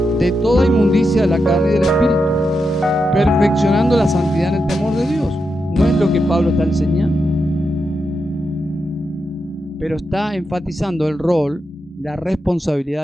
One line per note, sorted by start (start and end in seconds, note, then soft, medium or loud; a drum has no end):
0.00 0.50 A#1 medium
0.00 0.54 F3 soft
0.00 0.55 A#3 soft
0.00 0.55 D4 soft
0.00 0.52 F4 medium
0.00 0.59 G#4 medium
0.53 3.19 D#2 medium
0.53 3.22 F#3 soft
0.53 3.21 G#3 soft
0.53 3.24 C#4 soft
0.53 brush sweep soft
0.57 1.40 F#4 medium
0.57 1.45 A#4 medium
1.46 1.78 A#4 medium
1.46 1.78 C#5 medium
1.82 1.85 C#5 medium
1.82 brush sweep soft
1.82 snare soft
1.82 hi-hat pedal soft
1.88 2.75 A#4 medium
1.88 2.75 D#5 medium
2.82 3.22 D#5 medium
2.82 3.26 F#5 medium
3.18 5.76 D3 soft
3.18 5.77 G#3 soft
3.18 brush sweep soft
3.24 5.19 E2 medium
3.24 5.77 C#4 soft
3.24 5.76 E5 medium
3.24 5.76 G#5 medium
3.29 5.81 F#4 soft
4.69 brush sweep soft
4.69 snare soft
4.69 hi-hat pedal soft
5.23 5.74 F#2 soft
5.75 10.10 D#2 soft
5.75 10.07 D#2 medium
5.75 10.11 D#3 soft
5.75 10.12 F#3 soft
5.75 10.13 G#3 soft
5.75 10.13 C#4 soft
5.75 10.14 F4 medium
5.75 kick soft
5.75 ride soft
5.81 10.12 D#5 medium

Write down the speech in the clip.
de toda inmundicia de la carne y del espíritu, perfeccionando la santidad en el temor de Dios. No es lo que Pablo está enseñando pero está enfatizando el rol, la responsabilidad